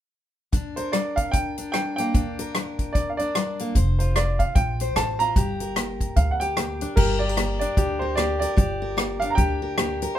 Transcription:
0.52 G2 D4, kick, closed hi-hat
0.76 A#4 C5, closed hi-hat
0.92 G3 D5, cross-stick, closed hi-hat
1.16 F5, kick, closed hi-hat
1.31 D3 G5, kick, closed hi-hat
1.58 D4, closed hi-hat
1.72 G3 G5, cross-stick, closed hi-hat
1.96 A#3 G5, closed hi-hat
2.14 G2 D4, kick, closed hi-hat
2.39 A#4, closed hi-hat
2.55 G3, cross-stick, closed hi-hat
2.79 kick, closed hi-hat
2.93 D3 D5, kick, closed hi-hat
3.10 F5
3.17 D4 D5, closed hi-hat
3.35 G3, cross-stick, closed hi-hat
3.59 A#3, closed hi-hat
3.75 F1 F3 C5, kick, closed hi-hat
3.99 F4 C5, closed hi-hat
4.16 A3 D5, cross-stick, closed hi-hat
4.39 F5, kick, closed hi-hat
4.55 A#1 C3 G5, kick, closed hi-hat
4.80 C5, closed hi-hat
4.96 A1 A3 A5, cross-stick, closed hi-hat
5.19 F4 A#5, closed hi-hat
5.36 G1 G2 G4, kick, closed hi-hat
5.60 A#4, closed hi-hat
5.76 A#3, cross-stick, closed hi-hat
6.01 kick, closed hi-hat
6.16 D2 G2 F5, kick, closed hi-hat
6.31 F#5
6.40 G4 G5, closed hi-hat
6.57 A#3, cross-stick, closed hi-hat
6.81 D4, closed hi-hat
6.96 G1 G2 G4 A#4, kick, crash
7.19 G4 D5
7.29 A#4
7.37 A#3, cross-stick, closed hi-hat
7.59 D4 D5, closed hi-hat
7.77 D2 G2 G4, kick, closed hi-hat
7.99 A#4 C5
8.15 A#3 G4 D5, cross-stick, closed hi-hat
8.40 A#4 D5, closed hi-hat
8.57 G1 G2 G4, kick, closed hi-hat
8.82 A#4
8.97 A#3, cross-stick, closed hi-hat
9.20 D4 F5, closed hi-hat
9.30 A#5
9.35 D2 G2 G4 G5, kick, closed hi-hat
9.62 A#4
9.78 A#3 G4, cross-stick, closed hi-hat
10.02 A#4, closed hi-hat
10.15 C5

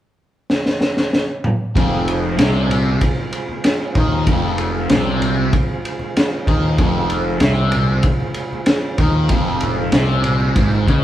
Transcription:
0.50 snare
0.66 snare
0.81 snare
0.97 snare
1.13 snare
1.44 mid tom
1.75 F1 F2 G#3 C4 F4, kick, ride
2.06 ride, high conga
2.37 C2 C3, snare, ride
2.69 ride, low conga
2.85 high conga
3.01 kick, ride, high conga
3.18 high conga
3.33 ride
3.49 high conga
3.64 snare, ride
3.95 D#2 D#3, kick, ride, low conga
4.27 F1 F2, kick, ride
4.58 ride, high conga
4.90 C2 C3, snare, ride
5.21 ride, low conga
5.37 high conga
5.52 kick, ride, high conga
5.68 high conga
5.85 ride
5.99 high conga
6.17 snare, ride
6.47 D#2 D#3, kick, ride, low conga
6.78 F1 F2, kick, ride
7.10 ride, high conga
7.40 C2 C3, snare, ride
7.72 ride, low conga
7.89 high conga
8.03 kick, ride, high conga
8.20 high conga
8.34 ride
8.53 high conga
8.66 snare, ride
8.98 D#2 D#3, kick, ride, low conga
9.29 F1 F2, kick, ride, low conga
9.61 ride, high conga, low conga
9.92 C2 C3, snare, ride
10.24 ride, low conga
10.41 high conga
10.55 G#1 G#2, kick, ride
10.72 high conga
10.87 C#2 C#3, kick, ride

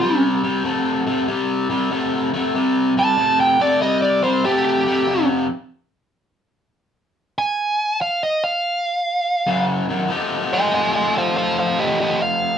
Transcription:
Already playing: F4
0.02 C3 G3
0.43 C3 G3
0.64 C3 A3
1.07 C3 A3
1.27 C3 G3
1.69 C3 G3
1.91 C3 A3
2.34 C3 A3
2.55 C3 G3
2.97 C3 G3 A5
3.18 C3 A3
3.40 G5
3.60 C3 A3 D5
3.81 C3 G3 D#5
4.02 D5
4.23 C3 G3 C5
4.44 C3 A3 G4
4.65 G4
4.86 C3 A3
5.07 F2 C3
7.38 G#5
8.01 F5
8.23 D#5
8.44 F5
9.47 F#2 C#3
9.89 F#2 D#3
10.09 F3 A3 D#4 G4
10.53 D#5 G#5
10.74 D#5 G#5
10.95 D#5 G#5
11.18 C5 F5
11.37 C5 F5
11.59 C5 F5
11.79 G4 D#5
12.00 G4 D#5
12.22 F5

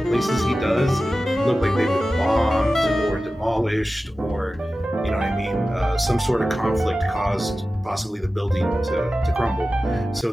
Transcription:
0.03 F3 F4, muted upright bass stroke
0.12 D2 G3 A3 D4 D#4 G4
0.28 A3 A4
0.37 E2 G3 G4
0.52 B2 B3 D4 F#4 G4
0.62 F2 D3 D4
0.75 F#3 B3 D4 F#4 G4
0.87 F#2 G3 G4
1.01 A3 A4
1.12 G2 B3 B4
1.26 C4 C5
1.36 A2 C#4 C#5
1.49 E3 B3 C#4 E4 G4
1.62 G2 G3 G4
1.74 B3 C#4 E4 F#4 B4
1.86 F#2 C#4 C#5
2.00 A3 A4
2.10 E2 B3 B4
2.24 C#4 C#5
2.35 D2 C4 C5
2.50 C#4 C#5
2.59 C2 D4 D5
2.73 E4 E5
2.83 B1 A3 D4 D#4 G4 D#5
2.97 muted upright bass stroke
3.07 G1
3.22 muted upright bass stroke
3.32 E1
3.56 G#1
3.80 A1
4.05 C#2
4.18 D3 A3 C4 E4 F#4
4.29 D2
4.54 E2
4.59 D5
4.73 B4
4.79 F#2
4.84 C5
4.93 A3 C4 E4 F#4
4.97 D5
5.04 D2
5.08 E5
5.21 G5
5.28 G1 F5
5.46 B4
5.53 B1 A3 B3 D4 F4
5.78 A1
5.82 G5
5.95 F5
6.03 G1 G5
6.18 A5
6.27 D2
6.40 A3 C4 E4 F#4
6.52 C2
6.64 A3 C4 E4 A4
6.76 E2 F#5
6.93 F5
7.01 F#2 F#5
7.14 A5, muted upright bass stroke
7.25 A2
7.39 A3 C4 E4 F#4, muted upright bass stroke
7.49 G2
7.74 F#2
7.98 A2
8.23 G2
8.48 F2 C5
8.60 A3 B3 D4 F4 A#4
8.72 D2 B4
8.87 C5
8.96 B1 D5
9.12 E5
9.22 D2 F5
9.36 G5, muted upright bass stroke
9.45 C2 A5
9.60 F#5
9.70 B1 G5
9.83 A3 B3 D4 F4
9.94 G1
10.17 F5

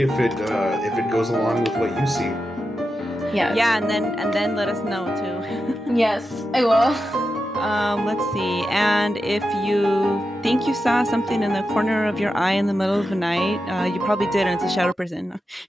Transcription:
0.08 D#2 G3 A#4 G5 A#5
0.51 D#3 G3 A#3 G4 G5
0.72 G#4 G#5
0.92 A#2 G4 G5
1.13 F4 F5
1.33 D#3 G3 A#3 D#4 D#5
1.55 G4 G5
1.75 F1 F2 F4 F5
1.96 G#4 G#5
2.15 F1 F2 F4 F5
2.57 D3 G#3 A#3
2.78 D4 D5
2.99 F1 F2
3.20 D4 D5
3.40 G2 F4 A#4 F5
3.82 D#3 G3 A#3 D#4 D#5
4.04 F4 F5
4.23 G2 D#4 D#5
4.44 F4 F5
4.65 D#3 G3 A#3 D#4 D#5
4.87 F4 F5
5.06 G2 G4 D#5 G5
5.48 D#3 G3 A#3
5.89 G2
6.30 D#3 G3 A#3
6.71 F#2 D#5 A#5 D#6
7.13 D#3 A#3 C5 C6
7.35 C#5 C#6
7.55 F#2 C5 C6
7.77 A#4 A#5
7.97 D#3 A#3 G#4 G#5
8.18 C5 C6
8.38 F#2 A#4 A#5
8.60 C#5 C#6
8.79 D#3 A#3 A#4 A#5
9.22 F#2
9.42 G#4 G#5
9.63 D#3 A#3
9.84 G#4 G#5
10.03 G2 A#3 A#4 G5 A#5
10.45 E3 A#3 C#4 G#4 G#5
10.65 A#4 A#5
10.86 G2 G#4 G#5
11.07 A#4 A#5
11.28 E3 A#3 C#4 G4 G5
11.49 G#4 G#5
11.69 G2 A#3 A#4 G5 A#5
12.11 E3 A#3 C#4
12.52 G2
12.94 E3 A#3 C#4
13.36 F#2 A#3 C#5 A#5 C#6
13.78 F#3 A#3 C#4 A#4 A#5
14.00 C5 C6
14.20 C#2 A#4 A#5
14.42 G#4 G#5
14.61 F#3 A#3 C#4 F#4 F#5
14.83 C5 C6

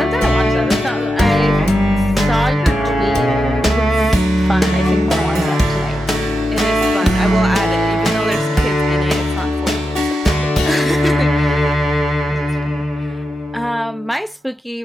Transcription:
Already playing: D2 D3 A3 F#4 A4 D5
0.21 B1 D3 A3 D4 F#4, closed hi-hat
0.70 A1 D3 A3 D4 F#4, snare, closed hi-hat
1.19 G1 G2 D3 F#4 B4 D5, kick, closed hi-hat
1.39 G4
1.68 F#2 G3, closed hi-hat
2.17 G2 D3, snare, closed hi-hat
2.65 A1 A2 C#3 E4 B4 D5, kick, closed hi-hat
2.87 C#5
2.92 A4
3.15 B1 B2, closed hi-hat
3.64 C#2 C#3 A3, snare, closed hi-hat
4.13 D2 D3 F#3, kick, ride
4.62 D3 A3 D4 E4 F#4 A4 C#5, snare, ride
4.84 F#4 D5
4.88 D4
5.10 D3 E3 A3 D4 F#4, snare, ride
5.34 D3, ride
5.59 A1 A2, kick, ride
6.07 D3 A3 D4 F#4, snare, ride
6.56 D3 A3 D4 F#4, snare, ride
6.81 D4 F#4, ride
7.06 A1 A2 F#3 F#4 A4 D5, kick, ride
7.21 F4
7.28 E4 C#5
7.55 E3 A3 C#4 E4, snare, ride
8.05 E3 A3 C#4 E4, snare, ride
8.31 D3, ride
8.57 D2 D3 F#4 A4 D5, kick, ride
9.10 D3 A3 D4 F#4, snare, ride
9.38 D4 F#4
9.66 D3 A3 D4 F#4, snare, ride
9.95 D4 F#4, ride
10.25 D2 D3 A3 D4 F#4 A4 D5, kick, snare
10.56 D2 D3 A3 D4 F#4, kick, crash

